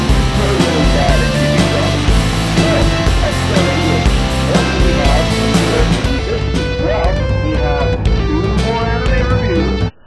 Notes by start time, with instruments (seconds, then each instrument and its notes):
0.08 fingered electric bass C2, distorted electric guitar C3 E3 G3 C4 E4, kick, open hi-hat
0.33 fingered electric bass C2, open hi-hat
0.47 snare
0.58 fingered electric bass E2, distorted electric guitar C3 E3 G3 C4 E4, lead electric guitar E5, snare, open hi-hat
0.83 distorted electric guitar G3 C4 E4, kick, open hi-hat
1.08 fingered electric bass D2, distorted electric guitar D3 A3 D4 F4, lead electric guitar C5, kick, open hi-hat
1.32 fingered electric bass D2, distorted electric guitar A3 D4 F4, lead electric guitar D5, open hi-hat
1.57 fingered electric bass G1, distorted electric guitar D3 A3 D4 F4, lead electric guitar E5, snare, open hi-hat
1.83 distorted electric guitar A3 D4 F4, open hi-hat
1.98 snare
2.07 fingered electric bass A1, distorted electric guitar A2 E3 A3 C4 E4, kick, open hi-hat
2.32 fingered electric bass A1, open hi-hat
2.46 snare
2.56 fingered electric bass G1, distorted electric guitar A2 E3 A3 C4 E4, lead electric guitar E5, snare, open hi-hat
2.81 distorted electric guitar A3 C4 E4, kick, snare, open hi-hat
3.05 fingered electric bass F1, overdriven electric guitar F2 C3, distorted electric guitar F3 A3 C4 F4, kick, open hi-hat
3.10 overdriven electric guitar F3
3.31 fingered electric bass F1, distorted electric guitar A3 C4 F4, open hi-hat
3.55 fingered electric bass F1, distorted electric guitar F3 A3 C4 F4, lead electric guitar F5, snare, open hi-hat
3.80 distorted electric guitar A3 C4 F4, open hi-hat
4.05 fingered electric bass C2, distorted electric guitar C3 E3 G3 C4 E4, kick, open hi-hat
4.30 fingered electric bass C2, open hi-hat
4.54 fingered electric bass C2, distorted electric guitar C3 E3 G3 C4 E4, lead electric guitar C5, snare, open hi-hat
4.78 distorted electric guitar G3 C4 E4, kick, open hi-hat
5.04 fingered electric bass A1, distorted electric guitar A2 E3 A3 C4 E4, lead electric guitar E5, kick, open hi-hat
5.30 fingered electric bass A1, distorted electric guitar A3 C4 E4, lead electric guitar A4, open hi-hat
5.54 fingered electric bass A1, distorted electric guitar A2 E3 A3 C4 E4, snare, open hi-hat
5.79 distorted electric guitar C4 E4, kick
5.83 distorted electric guitar A3
5.91 snare
6.04 fingered electric bass G1, lead electric guitar B4, kick, floor tom, crash
6.19 lead electric guitar A4
6.30 fingered electric bass G1
6.41 floor tom
6.54 fingered electric bass G1, lead electric guitar B4, snare
6.79 fingered electric bass G1, floor tom
7.04 fingered electric bass G1, lead electric guitar D5, kick
7.16 lead electric guitar C5, floor tom
7.29 fingered electric bass G1, mid tom
7.55 fingered electric bass G1, lead electric guitar B4, floor tom
7.80 fingered electric bass G#1, mid tom
7.93 mid tom
8.05 fingered electric bass A1, lead electric guitar A4, kick, floor tom
8.20 lead electric guitar G4
8.32 fingered electric bass A1
8.44 floor tom
8.56 fingered electric bass C2, lead electric guitar A4, snare
8.81 fingered electric bass A1, floor tom
9.06 fingered electric bass A1, lead electric guitar C5, kick
9.18 lead electric guitar B4, floor tom
9.30 fingered electric bass A1, mid tom
9.56 fingered electric bass G2, lead electric guitar A4, floor tom
9.81 fingered electric bass E2, mid tom